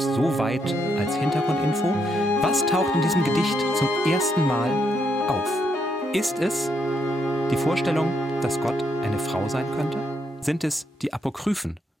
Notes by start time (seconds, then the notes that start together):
Already playing: C#3 C#4 G#4
0.63 C#3 F3 G#4 F5
0.86 G#3
1.07 C#4 F#5
1.29 F4
1.50 C#4
1.71 G#3
1.93 G#2 F3 G#5
2.15 G#3
2.37 C#4
2.60 F4
2.80 C#4 A#5
3.05 G#3
3.26 C#3 G#3 C6
3.51 C4
3.73 D#4
3.96 F#4
4.19 D#4 A#5
4.45 C4
4.67 C#3 G#3 G#5
4.95 C4
5.21 D#4
5.46 F#4
5.73 D#4 D#5
6.02 C4
6.26 C#3 F4 G#4 F5